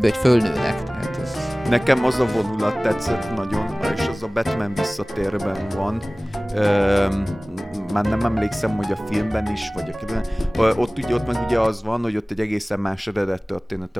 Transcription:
Already playing: F2 C4 C5 C6
0.08 C4 C5, high bongo, high conga, claves, maracas
0.25 A3 A4 A5, high conga
0.40 F4 F5 F6, high bongo, high conga, maracas
0.55 C2 G3 A3 G4 A4 A5, high bongo, high conga, low conga, claves, maracas
0.71 high bongo, high conga, maracas
0.79 E3 E4
0.86 F3 F4 F5 F6, high bongo, high conga
1.02 C2 C4 C5 C6, high bongo, low bongo, high conga, claves, maracas
1.18 E3 E4, high bongo, high conga, maracas
1.34 D#3 G3 D#4 G4 D#5, high bongo, high conga, maracas
1.50 high conga, maracas
1.65 G3 G4 G5, high bongo, high conga, claves, maracas
1.80 B1 A#3 A#4, high bongo, high conga, maracas
1.97 A3 B3 A4 B4 A5, high bongo, high conga, claves, maracas
2.12 B1 D#4 D#5 D#6, high bongo, high conga, maracas
2.27 A#1, high bongo, low bongo, high conga, maracas
2.43 A3 A4 A5, high bongo, high conga, maracas
2.59 C4 C5, high bongo, high conga, claves, maracas
2.75 F3 A3 F4 A4 F5, high conga
2.90 D4 D5 D6, high bongo, high conga, maracas
3.05 F2 F3 G3 F4 G4 F5, high bongo, high conga, low conga, claves, maracas
3.21 high bongo, high conga, low conga, maracas
3.37 D4 D5 D6, high bongo, high conga
3.52 E2 F3 A3 F4 A4 A5, high bongo, low bongo, high conga, claves, maracas
3.67 G3 G4, high bongo, high conga, maracas
3.83 E2 A#3 E4 G4 A#4, low bongo, high conga, claves, maracas
3.98 E2 A#3 E4 G4 A#4, low bongo, high conga, claves, maracas
4.45 F2 A3 F4 A4 C5, low bongo, high conga, claves, maracas
4.76 F2 A3 F4 A4 C5, low bongo, high conga, claves, maracas
5.08 C#3 G#3 C#4 G#4 A#4 C5 C#5, high bongo, high conga, claves, maracas
5.24 high conga, maracas
5.39 F4 C5 C#5 F5, high bongo, high conga, maracas
5.55 F2 D#4 D#5, high bongo, high conga, low conga, claves, maracas
5.71 C#4 G#4 A#4 C#5, high bongo, high conga, low conga, maracas
5.87 high bongo, high conga
6.02 G#2, high bongo, low bongo, high conga, claves, maracas
6.17 high bongo, high conga, maracas
6.33 F#3 A#3 B3 F4 F5, high bongo, high conga, maracas
6.49 high conga, maracas
6.65 G#4 B4 D#5 G#5, high bongo, high conga, claves, maracas
6.80 C#2 F#4 B4 D#5 F#5, high bongo, high conga, maracas
6.96 F3 B3 D#4 F4 B4 C#5 F5, high bongo, high conga, claves, maracas
7.11 high bongo, high conga, maracas
7.26 F#2, high bongo, low bongo, high conga, maracas
7.42 high bongo, high conga, maracas
7.57 G#3 A#3 D#4, high bongo, high conga, claves, maracas
7.73 high conga, maracas
7.88 high bongo, high conga, maracas
8.04 C#2 C5, high conga, low conga, claves, maracas
8.20 G#3 A#3 D#4 C#5, high bongo, high conga, maracas
8.36 F5, high bongo, high conga
8.51 A#1 D#5, high bongo, low bongo, high conga, claves, maracas
8.67 F#5, high bongo, high conga, maracas
8.83 G#5, high bongo, high conga, maracas
8.98 G#3 D4 F#4 B4, high conga
9.14 D5, high bongo, high conga, claves, maracas
9.30 D2 F#5, high bongo, high conga, maracas
9.46 G#3 D4 F#4 G#5, high bongo, high conga, claves, maracas
9.62 F#5, high bongo, high conga, maracas
9.77 D#2 E5, high bongo, low bongo, high conga, maracas
9.93 C#5, high bongo, high conga, maracas
10.08 F#3 C#4 F4, high bongo, high conga, claves, maracas
10.24 high conga, maracas
10.39 high bongo, high conga, maracas
10.55 D#2, high bongo, high conga, low conga, claves, maracas
10.71 high bongo, high conga, low conga, maracas
10.86 F#3 C#4 F4, high bongo, high conga, maracas
11.01 C2 F#4 C#5 D#5 F#5, high bongo, low bongo, high conga, claves, maracas
11.17 high bongo, high conga, maracas
11.33 F#3 A#3 D#4 A#4 D#5 F#5 A#5, high bongo, high conga, maracas
11.49 F4 F5, high conga, maracas

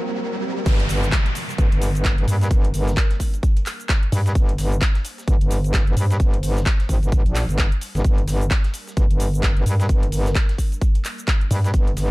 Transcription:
Already playing: G3 A#3 C4 A#4, riser
0.66 G1 G3 A#3 D4 A#4, kick, closed hi-hat, crash, downlifter, shaker
0.80 closed hi-hat
0.89 G1, snare, closed hi-hat, open hi-hat, shaker
1.03 closed hi-hat, shaker
1.12 kick, snare, clap, closed hi-hat, shaker
1.26 snare, closed hi-hat
1.35 closed hi-hat, open hi-hat, shaker
1.49 snare, closed hi-hat, shaker
1.58 G1, kick, closed hi-hat, shaker
1.72 G1, closed hi-hat
1.82 closed hi-hat, open hi-hat, shaker
1.95 closed hi-hat, shaker
2.05 kick, snare, clap, closed hi-hat, shaker
2.18 G1, closed hi-hat
2.28 G2, closed hi-hat, open hi-hat, shaker
2.41 snare, closed hi-hat, shaker
2.51 G1, kick, closed hi-hat, shaker
2.64 closed hi-hat
2.74 G1, closed hi-hat, open hi-hat, shaker
2.87 snare, closed hi-hat, shaker
2.97 kick, snare, clap, closed hi-hat, shaker
3.11 snare, closed hi-hat
3.20 kick, closed hi-hat, open hi-hat, shaker
3.34 closed hi-hat, shaker
3.43 kick, closed hi-hat, shaker
3.57 closed hi-hat
3.66 clap, closed hi-hat, open hi-hat, shaker
3.80 closed hi-hat, shaker
3.89 kick, snare, clap, closed hi-hat, shaker
4.03 closed hi-hat
4.12 G2, closed hi-hat, open hi-hat, shaker
4.26 snare, closed hi-hat, shaker
4.35 G1 C5, kick, closed hi-hat, shaker
4.49 closed hi-hat
4.58 G1, snare, closed hi-hat, open hi-hat, shaker
4.72 closed hi-hat, shaker
4.81 kick, snare, clap, closed hi-hat, shaker
4.95 snare, closed hi-hat
5.05 closed hi-hat, open hi-hat, shaker
5.18 snare, closed hi-hat, shaker
5.28 G1, kick, closed hi-hat, shaker
5.41 G1, closed hi-hat
5.51 closed hi-hat, open hi-hat, shaker
5.64 closed hi-hat, shaker
5.74 kick, snare, clap, closed hi-hat, shaker
5.87 G1, closed hi-hat
5.97 G2, closed hi-hat, open hi-hat, shaker
6.10 snare, closed hi-hat, shaker
6.20 G1, kick, closed hi-hat, shaker
6.34 closed hi-hat
6.43 G1, closed hi-hat, open hi-hat, shaker
6.57 snare, closed hi-hat, shaker
6.66 kick, snare, clap, closed hi-hat, shaker
6.80 snare, closed hi-hat
6.89 G#1, kick, closed hi-hat, open hi-hat, shaker
7.03 G1, closed hi-hat, shaker
7.12 kick, closed hi-hat, shaker
7.26 A#1, closed hi-hat
7.35 snare, clap, closed hi-hat, open hi-hat, shaker
7.49 G1, closed hi-hat, shaker
7.58 kick, snare, clap, closed hi-hat, shaker
7.72 closed hi-hat
7.81 closed hi-hat, open hi-hat, shaker
7.95 G1, snare, closed hi-hat, shaker
8.04 G1 A#4, kick, closed hi-hat, shaker
8.18 closed hi-hat
8.27 G1, snare, closed hi-hat, open hi-hat, shaker
8.41 closed hi-hat, shaker
8.51 kick, snare, clap, closed hi-hat, shaker
8.64 snare, closed hi-hat
8.74 closed hi-hat, open hi-hat, shaker
8.87 snare, closed hi-hat, shaker
8.97 G1, kick, closed hi-hat, shaker
9.11 G1, closed hi-hat
9.20 closed hi-hat, open hi-hat, shaker
9.34 closed hi-hat, shaker
9.43 kick, snare, clap, closed hi-hat, shaker
9.57 G1, closed hi-hat
9.66 G2, closed hi-hat, open hi-hat, shaker
9.80 snare, closed hi-hat, shaker
9.89 G1, kick, closed hi-hat, shaker
10.03 closed hi-hat
10.12 G1, closed hi-hat, open hi-hat, shaker
10.26 snare, closed hi-hat, shaker
10.35 kick, snare, clap, closed hi-hat, shaker
10.49 snare, closed hi-hat
10.58 kick, closed hi-hat, open hi-hat, shaker
10.72 closed hi-hat, shaker
10.81 kick, closed hi-hat, shaker
10.95 closed hi-hat
11.05 clap, closed hi-hat, open hi-hat, shaker
11.18 closed hi-hat, shaker
11.28 kick, snare, clap, closed hi-hat, shaker
11.41 closed hi-hat
11.51 G2, closed hi-hat, open hi-hat, shaker
11.64 snare, closed hi-hat, shaker
11.74 G1, kick, closed hi-hat, shaker
11.87 closed hi-hat
11.97 G1, snare, closed hi-hat, open hi-hat, shaker

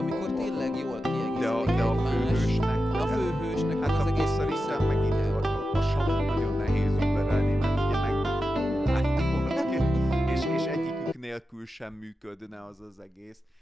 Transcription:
Already playing: E3 G3 C4 E4 C5
0.10 G3 C4 E4 C5
0.25 G3 C4 E4 C5
0.42 G3
0.57 G3 C4 E4 C5
0.73 G3 C4 E4 C5
1.04 C3 E3 G3 C4 E4 G4 C5
1.20 G3 C4 E4 C5
1.35 G3 C4 E4 C5
1.66 A1 A2 E3 A3 C4 G4 A4 B4
1.98 A3 B3 C4 A4 B4
2.13 A3 C4 A4 B4
2.29 A1 A2 E3 A3 C4 A4 B4
2.60 A3 C4 E4 A4 B4
2.75 A3 C4 A4 B4
2.91 B3 A4
3.07 A3 C4 A4 B4
3.22 A3 C4 A4 B4
3.54 A2 E3 A3 B3 C4 A4 B4
3.70 A3 C4 A4 B4
3.86 G1 E3 G3 E4 G4 B4
4.02 E4 G4 B4
4.17 E3 G3 E4 G4 B4
4.49 G3 E4 G4 A4 B4
4.64 E4 G4 B4
4.80 G1 G3 B3 E4 G4 B4
5.12 G3 E4 G4 B4
5.27 E4 G4 B4
5.43 G3 G4
5.58 E4 G4 B4
5.73 G1 G3 B3 E4 G4 B4
6.00 F4
6.05 G3 E4 G4 B4
6.20 D4 G4 B4
6.24 E4
6.29 E4
6.35 G3 B3 E4 G4 B4
6.52 E4 G4 B4
6.67 G1 D3 G3 B3 D4 G4 A4
6.98 A3 B3 D4 G4 A4
7.02 D4
7.14 D4 G4 A4
7.30 G1 G3 B3 D4 G4 A4
7.61 B3 D4 E4 G4 A4
7.77 D4 F4 G4 A4
7.93 A3 G4
8.08 D4 G4 A4
8.24 B3 D4 F4 G4 A4
8.42 E4
8.56 G3 A3 B3 D4 G4 A4
8.71 D4 G4 A4
8.86 C2 E3 G3 C4 E4 C5
9.04 D4
9.17 C3 E3 G3 C4 E4 C5
9.49 G3 C4 E4
9.53 C5
9.65 G3 C4 E4 C5
9.80 C2 C3 E3 G3 C4 E4 C5
10.11 G3 C4 E4 F4
10.15 C5
10.27 G3 C4 E4 F4 C5
10.42 E3 G3 E4 G4
10.47 B4
10.59 E4 G4 B4
10.73 G3 B3 E4 G4
10.78 B4
11.05 E3 G3 E4 G4 B4

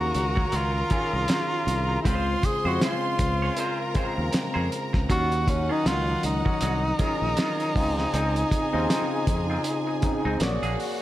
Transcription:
Already playing: D#2 D#3 C#4 F4 F#4 G#4 A#4 F5 A#5
0.14 C#2, muted clean electric guitar stroke, closed hi-hat
0.36 F#3 C#4 F#4, kick
0.52 C#2 F#3 C#4 F4 F#4, closed hi-hat
0.74 muted clean electric guitar stroke
0.90 D#3 F#3 C#4 F4 G#4, kick, closed hi-hat
1.13 C2, muted clean electric guitar stroke
1.28 F#3 C#4 F4, snare, closed hi-hat
1.66 C2, muted clean electric guitar stroke, closed hi-hat
1.89 muted clean electric guitar stroke
2.02 C#2 C#3 G#3 C#4 E4 G#4, kick, closed hi-hat
2.06 C4 F4 C5 C6
2.43 G#4, muted clean electric guitar stroke, kick, closed hi-hat
2.64 F2 C#3 G#3 C4 C#4 F4 F#4 G#4 C5
2.81 C#4 F4 G#4 C5, snare, closed hi-hat
3.19 C#2, muted clean electric guitar stroke, kick, closed hi-hat
3.42 C#4 G#4 C#5
3.57 C#4 G#4 A#4 C5 A#5, closed hi-hat
3.80 muted clean electric guitar stroke
3.94 C#3 G#3 C4 C#4 F4 G#4 C5, muted fingered electric bass stroke, kick, closed hi-hat
4.17 D#2, muted clean electric guitar stroke
4.32 muted clean electric guitar stroke, muted fingered electric bass stroke, snare, closed hi-hat
4.54 F2 C#4 G#4 C5
4.70 muted clean electric guitar stroke, closed hi-hat
4.93 C#2, muted clean electric guitar stroke, kick, snare
5.09 D#2 D#3 F#3 C#4 D#4 F4 F#4 F#5, kick, closed hi-hat
5.32 closed hi-hat
5.47 C#4, muted clean electric guitar stroke, kick, closed hi-hat
5.69 D#3 F#3 C#4 D#4 F4
5.85 C#2 F#3 C#4 F4, snare, closed hi-hat
6.23 C#2 D#4, muted clean electric guitar stroke, closed hi-hat
6.45 F#3 C#4 F#4, kick
6.61 C2 F#3 C#4 F#4, closed hi-hat
6.83 muted clean electric guitar stroke
6.98 D#3 F#3 C#4 F4 G#4 A#4 A#5, kick, closed hi-hat
7.21 A#1, muted clean electric guitar stroke
7.37 F#3 C#4 F4, snare, closed hi-hat
7.60 closed hi-hat
7.74 C#2 C#3 C4 D#4 F4 G#4 G#5, muted clean electric guitar stroke, kick, open hi-hat
7.97 muted clean electric guitar stroke, snare
8.13 C#2 F3 C4 D#4, closed hi-hat
8.36 closed hi-hat
8.51 muted clean electric guitar stroke, kick, closed hi-hat
8.72 D#2 C#3 F3 C4 D#4 F4
8.89 F3 C4 D#4, snare, closed hi-hat
9.27 F2, muted clean electric guitar stroke, kick, closed hi-hat
9.50 F3 C4 F4
9.64 muted clean electric guitar stroke, closed hi-hat
9.87 muted clean electric guitar stroke
10.02 C#3 C4 D#4 G#4, muted fingered electric bass stroke, kick, closed hi-hat
10.25 C#2 F3 C4 D#4
10.40 A#1 A#3 F#4 G#4 C#5 D5 F#5, muted clean electric guitar stroke, snare, closed hi-hat
10.62 A#1 A#3 D4 G#4, closed hi-hat
10.79 muted clean electric guitar stroke, open hi-hat

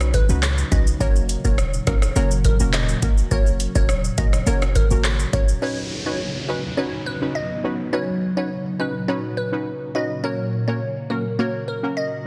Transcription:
Already playing: B1 A#2 C#3 F#3 C#4 D#4 F#4 B4
0.00 cross-stick, shaker
0.14 B4, kick, closed hi-hat, high bongo, shaker
0.29 C#2 C#4 D#4 F#4 B4, shaker
0.43 cross-stick, clap, high bongo, shaker
0.58 shaker
0.71 B1 C#4 D#4 F#4 B4 D#5, kick, closed hi-hat, low bongo, shaker
0.87 shaker
1.00 F#1 F#3 A#3 C#4 F#4 A#4 C#5, kick, shaker
1.16 shaker
1.29 closed hi-hat, shaker
1.44 E1 A#3 C#4 F#4 A#4 C#5, kick, shaker
1.58 cross-stick, shaker
1.74 shaker
1.87 F#1 A#3 C#4 F#4 A#4, kick, cross-stick, closed hi-hat, low bongo, shaker
2.02 cross-stick, high bongo, shaker
2.16 F#1 A#3 C#4 F#4 A#4 C#5, high bongo, shaker
2.31 shaker
2.45 A#4, kick, closed hi-hat, high bongo, shaker
2.60 E1 A#3 C#4 F#4 A#4, shaker
2.73 D#5, cross-stick, clap, high bongo, shaker
2.89 shaker
3.02 F#1 A#3 C#4 F#4 A#4, kick, closed hi-hat, low bongo, shaker
3.18 shaker
3.31 F#1 A#3 C#4 F#4 G#4 A#4 C#5, kick, shaker
3.47 shaker
3.60 closed hi-hat, shaker
3.75 E1 A#3 C#4 F#4 A#4 C#5, kick, shaker
3.89 cross-stick, shaker
4.04 shaker
4.18 F#1 A#3 C#4 F#4 A#4 D#5, kick, closed hi-hat, low bongo, shaker
4.33 cross-stick, high bongo, shaker
4.46 F#1 A#3 C#4 F#4 A#4 C#5, high bongo, shaker
4.62 cross-stick, shaker
4.75 A#4, kick, closed hi-hat, high bongo, shaker
4.91 G#1 A#3 C#4 F#4 A#4, shaker
5.04 cross-stick, clap, high bongo, shaker
5.19 shaker
5.33 F#1 A#3 C#4 F#4 A#4 C#5, kick, closed hi-hat, low bongo, shaker
5.49 shaker
5.62 C#3 F#3 B3 C#4 D#4 F#4 B4 C#5, downlifter
6.06 C#4 D#4 F#4 B4 C#5
6.48 C#4 D#4 F#4 B4
6.77 C#4 D#4 F#4 B4 C#5
7.06 B4
7.21 C#4 D#4 F#4 B4
7.35 D#5
7.64 C#4 D#4 F#4 B4
7.93 A#2 C#4 D#4 F#4 B4 C#5
8.37 C#4 D#4 F#4 B4 C#5
8.79 C#4 D#4 F#4 B4
9.08 C#4 D#4 F#4 B4 C#5
9.37 B4
9.52 C#4 D#4 F#4 B4
9.95 C#4 D#4 F#4 B4 D#5
10.23 A#3 C#4 F#4 A#4 C#5
10.68 A#3 C#4 F#4 A#4 C#5
11.10 A#3 C#4 F#4 A#4
11.39 A#3 C#4 F#4 A#4 C#5
11.68 A#4
11.83 A#3 C#4 F#4 A#4
11.97 D#5

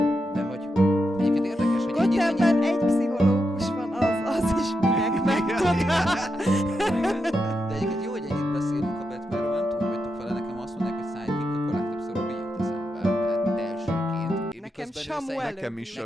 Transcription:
Already playing: A3 D4 A4
0.35 A3 D4
0.76 G2 A#4
1.19 A#3 D4
1.59 A#3 D4 C5
1.99 A#3 D4
2.39 A#3 D4 D5
2.82 A#3 D4
3.20 G2 C#5
3.60 A3 E4
4.02 A3 E4 E5
4.43 A3 E4
4.82 A3 E4 G5
5.25 A3 E4
5.64 F2 A4
6.04 A3 D4
6.46 G2 C5
6.89 A#3 E4
7.33 A2 C#5
7.80 A3 G4
8.30 D3 C#5
8.82 A3 F4
9.31 A3 F4 D5
9.80 A3 F4
10.29 A3 F4
10.80 A3 F4
11.28 D3 A4
11.72 A3 F4
12.15 A3 F4 C5
12.59 A3 F4
13.04 A3 F4 D5
13.46 A3 F4
13.88 E3 C#5
14.29 A3 G4

